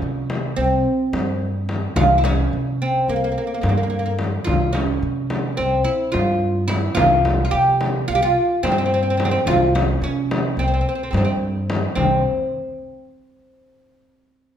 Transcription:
Already playing: C#4
0.02 C3
0.30 frame drum
0.56 C2 C4
1.13 G2, frame drum
1.69 frame drum
1.96 C2 F4, frame drum
2.18 E4
2.24 C#4, frame drum
2.53 C3
2.82 C4
3.08 C2 A#3
3.16 A#3
3.24 A#3
3.32 A#3
3.38 A#3
3.47 A#3
3.54 A#3
3.61 G2 A#3, frame drum
3.69 A#3
3.77 A#3
3.83 A#3
3.90 A#3
3.99 A#3
4.06 A#3
4.19 frame drum
4.44 C2 F4, frame drum
4.73 C#4, frame drum
5.02 C3
5.30 frame drum
5.57 C2 C4
5.84 E4
6.12 G2 F4, frame drum
6.68 E4, frame drum
6.95 C2 F4, frame drum
7.25 frame drum
7.45 F4
7.51 C3 G4
7.81 frame drum
8.08 C2 F4
8.15 G4
8.22 F4
8.63 G2 C4, frame drum
8.72 C4
8.78 C4
8.86 C4
8.94 C4
9.03 C4
9.10 C4
9.17 C4, frame drum
9.25 C4
9.31 C4
9.46 C2 F4, frame drum
9.75 C#4, frame drum
10.02 C3 C#4
10.31 frame drum
10.57 C2 C4
10.68 C4
10.74 C4
10.81 C4
10.89 C4
10.95 C4
11.03 C4
11.11 G2 C4, frame drum
11.17 C4
11.25 C4
11.70 frame drum
11.95 C2 C4, frame drum

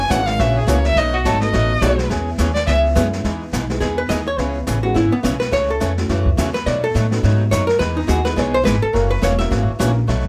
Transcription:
Already playing: G#5
0.09 G#1 C#3 E3 A#3 C#4 F#4 F#5, kick, snare, hi-hat pedal
0.26 F5, snare
0.39 A#1 C#3 E3 A#3 C#4 F#4 E5, brush sweep, kick, snare
0.58 G#4
0.67 C#2 C#3 E3 A#3 C#4 E4 F#4 A#4 C#5, kick, snare, hi-hat pedal
0.85 E5, snare
0.96 B1 B2 F#3 A3 D#4 F#4 D#5, brush sweep, kick, snare
1.14 F#4
1.25 G#1 B2 F#3 A3 D#4 F#4 A4, kick, snare, hi-hat pedal
1.41 A3 B3 D#4 F#4 A4 D#5, snare
1.53 A1 B2 F#3 A3 D#4 F#4, brush sweep, kick, snare
1.81 B1 B2 F#3 A3 B3 D#4 F#4 G#4, kick, snare, hi-hat pedal
1.99 snare
2.10 E2 E3 B3 C#4 G#4, brush sweep, kick, snare
2.38 D#2 E3 B3 C#4 G#4, kick, snare, hi-hat pedal
2.54 D5, snare
2.67 C#2 E3 B3 C#4 G#4 E5, brush sweep, kick, snare
2.95 F#2 E3 G#3 B3 C#4 E4 G#4, kick, snare, hi-hat pedal
3.13 snare
3.24 E2 E3 G#3 B3 D#4 G#4, brush sweep, kick, snare
3.53 B1 E3 G#3 B3 D#4 G#4, kick, snare, hi-hat pedal
3.70 G#3 B3 D#4 E4 G#4, snare
3.80 E2 E3 G#3 B3 D#4 G#4, brush sweep, kick, snare
3.98 B4
4.09 D#2 E3 G#3 B3 D#4 G#4 D#5, kick, snare, hi-hat pedal
4.28 C#5
4.38 C#2 C#3 E3 B3 C#4 G#4 B4, brush sweep, kick, snare
4.67 A1 C#3 E3 B3 C#4 G#4, kick, snare, hi-hat pedal
4.82 G#3 B3 C#4 E4 F#4 G#4
4.94 G#1 C#3 E3 B3 C#4 E4 G#4, brush sweep, kick, snare
5.12 B3, muted upright bass stroke
5.23 B1 C#3 E3 B3 C#4 G#4, kick, snare, hi-hat pedal
5.40 B4, snare
5.51 C#2 C#3 E3 A3 C#4 F#4 C#5, brush sweep, kick, snare
5.70 A4
5.80 F2 C#3 E3 A3 C#4 F#4, kick, snare, hi-hat pedal
5.98 A3 C#4 E4 F#4 A4, snare
6.09 F#2 C#3 E3 A3 C#4 F#4, brush sweep, kick, snare
6.26 kick
6.37 E2 C#3 E3 A3 C#4 F#4, kick, snare, hi-hat pedal
6.54 B4, snare
6.66 B2 F#3 A3 D#4 F#4 D5, brush sweep, kick, snare
6.84 A4
6.94 A2 B2 F#3 A3 D#4 F#4, kick, snare, hi-hat pedal
7.11 B3 C#4 D#4 F#4 A4, snare
7.23 G#2 B2 F#3 A3 D#4 F#4, brush sweep, kick, snare
7.51 F#2 B2 F#3 A3 D#4 F#4 C#5, kick, snare, hi-hat pedal
7.67 A#4, snare
7.79 E2 E3 G#3 B3 D#4 G#4 B4, brush sweep, kick, snare
7.97 D#4
8.07 D#2 E3 G#3 B3 D#4 F#4 G#4, kick, snare, hi-hat pedal
8.25 B3 D#4 E4 G#4 B4, snare
8.36 B1 E3 G#3 B3 D#4 G#4 C#5, brush sweep, kick, snare
8.54 C5
8.63 G#1 E3 G#3 B3 D#4 G#4 B4, kick, snare, hi-hat pedal
8.82 A4, muted upright bass stroke
8.93 F#1 C#3 E3 A#3 C#4 F#4 A#4, brush sweep, kick, snare
9.11 B4
9.21 E1 C#3 E3 A#3 C#4 F#4 C#5, kick, snare, hi-hat pedal
9.39 A#3 C#4 E4 F#4 A#4 E5, snare
9.50 G#1 C#3 E3 A#3 C#4 F#4, brush sweep, kick, snare
9.69 muted upright bass stroke
9.79 A#1 C#3 E3 A#3 C#4 E4 F#4 A#4, kick, snare, hi-hat pedal
10.07 B1 B2 F#3 A3 D#4 F#4, brush sweep, kick, snare
10.25 kick

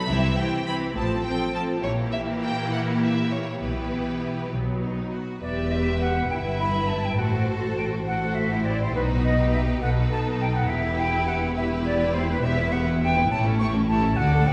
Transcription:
0.08 C2 C3 E3 C4 E4 G4 E5
0.37 E3 C4 E4 G4 G5
0.66 E3 C4 E4 G4 B5
0.95 A1 A2 F3 C4 A4 A5
1.24 F3 C4 A4 G5
1.53 F3 C4 A4 A5
1.83 A#1 A#2 E3 A#3 E4 G4 C#5
2.12 E5
2.42 G5
2.72 F#5
3.02 E5
3.32 C#5
3.61 B1 B2 E3 B3 E4 G4 B4
4.52 B1 B2 F#3 B3
4.81 D#4
5.12 F#4
5.41 E1 E2 G4 B4 D5 E5
5.72 E5
6.01 F#5
6.30 G1 G2 E4 B4 E5 G5
6.60 B5
6.89 A5
7.05 G5
7.18 A1 A2 F#4 A4 C5 F#5
7.49 A5
7.78 G5
8.06 F#4 A4 C5 F#5
8.37 E5
8.50 E4 G4
8.65 D5
8.81 C5
8.95 B1 B2 D#4 F#4 B4
9.24 D#5
9.39 G4
9.54 E5
9.83 B1 B2 D#4 A4 B4 F#5
10.12 A5
10.41 G5
10.56 F#5
10.70 E1 E2 E4 G4 B4 E5
10.99 G5
11.28 F#5
11.57 E4 G4 B4 E5
11.85 D5
12.15 C5
12.30 B4
12.43 E1 E2 B3 G4 E5
12.58 E4 B4
12.72 B3 G4 E5 F#5
12.86 E4 B4
13.01 B3 G4 E5 G5
13.16 E4 B4
13.30 A1 A2 E4 G4 C#5 A5
13.45 C#4 E4 A4
13.60 E4 G4 C#5 C#6
13.74 C#4 E4 A4
13.89 E4 G4 C#5 A5
14.03 C#4 E4 A4
14.17 D2 A3 F#4 D5 F#5
14.32 D4 A4
14.46 A3 F#4 D5 G5

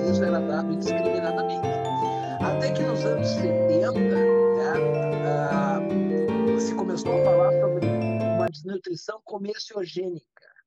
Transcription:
Already playing: G4 C5
0.07 G2
0.26 G3 A#3 E4
0.85 F3 C4 E4 A4 E5
1.05 C4 E4 A4
1.27 G5
1.63 C3 C4 E4 A4 F5
1.85 A5
2.01 C4 E4 A4 G5
2.23 F5
2.40 D3 F#3 C4 D#4 C5 D#5
2.79 F#3 C4 D#4
3.01 D5
3.17 A2
3.36 F#3 C4 D#4 C5
3.94 G3 A#3 F4 A4 A#4
4.15 A#3 F4 A#4 A5
4.29 C6
4.73 D3 A#3 F4 A4 D5
4.94 E5
5.11 A#3 F4 A4
5.50 E3 G3 D4 F#4 D5
5.70 D5
5.89 G3 D4 F#4
6.10 A#4
6.27 A3 C#4 G4 A#4
6.47 C#4 G4 A#4
7.03 D3 C4 F4 A4 C5
7.12 D5
7.17 C5
7.24 C4 F4 A4 C5
7.82 A2 C4 F4 A4 D5
8.02 E5
8.20 C4 F4 A4 E5
8.40 E5

